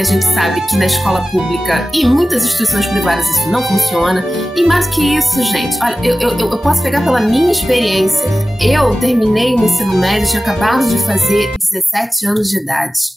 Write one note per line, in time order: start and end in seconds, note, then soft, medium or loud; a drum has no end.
0.00 0.72 A4 loud
0.00 0.10 D5 medium
0.05 0.58 F#2 medium
0.05 0.25 B2 medium
0.05 0.26 F#3 medium
0.05 0.26 A3 medium
0.05 0.26 D4 medium
0.05 0.25 F#4 medium
0.05 0.42 F#5 medium
0.26 0.39 A3 soft
0.26 0.39 D4 soft
0.26 0.39 F#4 medium
0.40 0.50 B2 medium
0.40 0.50 F#3 medium
0.40 0.51 A3 medium
0.40 0.51 D4 medium
0.40 0.51 F#4 medium
0.40 0.75 A5 loud
0.71 1.24 F#1 medium
0.71 0.93 C3 medium
0.71 0.93 E3 medium
0.71 0.93 A3 medium
0.71 0.93 E4 medium
0.71 0.93 F#4 medium
0.71 1.09 C5 medium
0.71 0.94 G#5 medium
0.93 1.27 A5 loud
1.05 1.16 C3 medium
1.05 1.16 E3 medium
1.05 1.16 A3 medium
1.05 1.16 E4 medium
1.05 1.16 F#4 medium
1.26 1.38 G#5 medium
1.37 1.90 B1 medium
1.37 1.57 B2 medium
1.37 1.57 F#3 medium
1.37 1.57 A3 medium
1.37 1.57 D#4 medium
1.37 1.56 F#4 medium
1.37 1.87 B4 loud
1.37 1.74 F#5 medium
1.57 1.70 A3 soft
1.57 1.70 D#4 soft
1.57 1.70 F#4 medium
1.71 1.82 B2 medium
1.71 1.82 F#3 medium
1.71 1.82 A3 medium
1.71 1.82 D#4 medium
1.71 1.82 F#4 medium
1.71 1.98 D#5 medium
2.02 2.55 E2 medium
2.02 2.24 E3 medium
2.02 2.24 B3 medium
2.02 2.24 D4 medium
2.02 2.24 G4 medium
2.02 3.36 D5 loud
2.36 2.47 E3 medium
2.36 2.47 B3 medium
2.36 2.48 D4 medium
2.36 2.48 G4 medium
2.36 2.73 E5 medium
2.69 3.21 B1 medium
2.69 2.88 E3 medium
2.69 2.89 B3 medium
2.69 2.89 D4 medium
2.69 2.88 G4 medium
2.69 3.05 G5 loud
2.89 3.01 B3 soft
2.89 3.01 D4 soft
2.89 3.01 G4 medium
3.02 3.13 E3 medium
3.02 3.13 B3 medium
3.02 3.13 D4 loud
3.02 3.13 G4 medium
3.02 3.39 B5 loud
3.34 3.87 A1 medium
3.34 3.55 E3 medium
3.34 3.55 G3 medium
3.34 3.55 C4 medium
3.34 3.55 E4 medium
3.34 3.55 A4 medium
3.34 4.03 C5 medium
3.34 3.55 A5 medium
3.56 3.92 G5 loud
3.68 3.79 E3 medium
3.68 3.79 G3 medium
3.68 3.79 C4 medium
3.68 3.79 E4 medium
3.68 3.79 A4 medium
3.90 4.21 F#5 medium
4.00 4.53 D2 medium
4.00 4.20 D3 medium
4.00 4.20 A3 medium
4.00 4.20 C4 medium
4.00 4.20 F#4 medium
4.00 4.19 A4 medium
4.00 4.68 D5 loud
4.20 4.32 C4 soft
4.20 4.33 F#4 medium
4.20 4.33 A4 medium
4.20 4.57 D5 medium
4.33 4.44 D3 medium
4.33 4.44 A3 medium
4.33 4.44 C4 medium
4.33 4.45 F#4 medium
4.33 4.45 A4 medium
4.56 4.87 E5 medium
4.65 5.18 G1 medium
4.65 4.87 D3 medium
4.65 4.87 F#3 medium
4.65 4.87 B3 medium
4.65 4.87 D4 medium
4.65 4.87 G4 medium
4.65 5.72 B4 medium
4.99 5.10 D3 medium
4.99 5.10 F#3 medium
4.99 5.10 B3 medium
4.99 5.10 D4 medium
4.99 5.11 G4 loud
4.99 5.31 F#5 medium
5.31 5.84 D2 medium
5.31 5.51 D3 medium
5.31 5.51 F#3 medium
5.31 5.51 B3 medium
5.31 5.51 D4 medium
5.31 5.50 G4 medium
5.31 5.82 G5 medium
5.51 5.64 B3 soft
5.51 5.64 D4 medium
5.51 5.64 G4 medium
5.64 5.75 D3 medium
5.64 5.75 F#3 medium
5.64 5.76 B3 medium
5.64 5.76 D4 loud
5.64 5.76 G4 loud
5.86 5.98 E5 medium
5.97 6.49 A#1 medium
5.97 6.18 F3 medium
5.97 6.18 G#3 medium
5.97 6.18 D4 medium
5.97 6.18 F4 medium
5.97 6.64 A#4 medium
5.97 6.18 A#4 medium
5.97 6.93 D5 medium
6.30 6.41 F3 medium
6.30 6.41 G#3 medium
6.30 6.41 D4 medium
6.30 6.41 F4 medium
6.30 6.41 A#4 medium
6.62 7.15 F2 medium
6.62 6.82 F3 medium
6.62 6.82 G#3 medium
6.62 6.82 D4 medium
6.62 7.15 F4 medium
6.62 6.82 F4 medium
6.62 6.82 A#4 medium
6.83 6.96 D4 soft
6.83 6.96 F4 medium
6.83 6.95 A#4 medium
6.96 7.07 F3 medium
6.96 7.07 G#3 medium
6.96 7.07 D4 medium
6.96 7.07 F4 medium
6.96 7.07 A#4 medium
6.96 7.15 F5 loud
7.17 7.29 G#5 medium
7.27 7.60 D#2 medium
7.27 7.49 D#3 medium
7.27 7.49 G3 medium
7.27 7.49 A#3 medium
7.27 7.49 D4 medium
7.27 8.55 D#4 medium
7.27 7.49 G4 medium
7.27 7.50 G5 medium
7.48 7.83 F5 medium
7.61 7.93 D2 medium
7.61 7.72 D#3 medium
7.61 7.72 G3 medium
7.61 7.72 A#3 medium
7.61 7.73 D4 medium
7.61 7.73 G4 medium
7.81 7.95 D#5 medium
7.94 8.12 A#1 medium
7.94 8.14 D#3 medium
7.94 8.14 G3 medium
7.94 8.14 A#3 medium
7.94 8.14 D4 medium
7.94 8.15 G4 medium
7.94 8.12 D5 medium
8.13 8.48 D5 medium
8.13 muted upright bass stroke soft
8.26 8.58 G#1 loud
8.26 8.38 D#3 medium
8.26 8.38 G3 medium
8.26 8.38 A#3 medium
8.26 8.38 D4 medium
8.26 8.38 G4 medium
8.47 8.92 F5 medium
8.59 8.91 G1 medium
8.59 8.80 D3 medium
8.59 8.80 F3 medium
8.59 8.80 B3 medium
8.59 8.80 D4 medium
8.59 8.94 F4 medium
8.59 8.80 G4 medium
8.91 9.10 D2 medium
8.91 9.03 D3 loud
8.91 9.03 F3 medium
8.91 9.03 B3 medium
8.91 9.03 D4 medium
8.91 9.14 G4 medium
8.91 9.03 G4 loud
9.11 9.26 D5 medium
9.11 muted upright bass stroke soft
9.24 9.55 C2 medium
9.24 9.45 D3 medium
9.24 9.45 F3 medium
9.24 9.45 B3 medium
9.24 9.45 D4 medium
9.24 9.46 G4 medium
9.24 9.91 B4 loud
9.56 9.88 B1 medium
9.56 9.68 D3 medium
9.56 9.68 F3 loud
9.56 9.68 B3 medium
9.56 9.69 D4 loud
9.56 9.69 G4 medium
9.60 9.81 F5 medium
9.80 9.93 G#5 medium
9.89 10.21 C2 medium
9.89 10.10 C3 medium
9.89 10.10 G3 medium
9.89 10.10 A#3 medium
9.89 10.10 D#4 medium
9.89 10.10 G4 medium
9.89 11.20 A#4 loud
9.89 10.13 G5 loud
10.11 10.43 F5 loud
10.22 10.54 D2 medium
10.22 10.34 C3 medium
10.22 10.34 G3 medium
10.22 10.34 A#3 medium
10.22 10.34 D#4 medium
10.22 10.34 G4 loud
10.45 10.56 D#5 medium
10.55 10.86 D#2 medium
10.55 10.75 C3 medium
10.55 10.75 G3 medium
10.55 10.76 A#3 medium
10.55 10.76 D#4 medium
10.55 10.76 G4 medium
10.55 10.66 D5 medium
10.78 11.12 D5 medium
10.87 11.19 G2 medium
10.87 10.99 C3 medium
10.87 10.99 G3 medium
10.87 10.99 A#3 medium
10.87 10.99 D#4 loud
10.87 11.00 G4 loud
11.10 11.54 E5 medium
11.20 11.52 C2 medium
11.20 11.41 C3 medium
11.20 11.41 G#3 medium
11.20 11.41 A#3 medium
11.20 11.41 E4 medium
11.20 11.41 A#4 medium
11.20 11.56 C5 loud
11.53 11.56 C3 medium
11.53 11.56 G#3 medium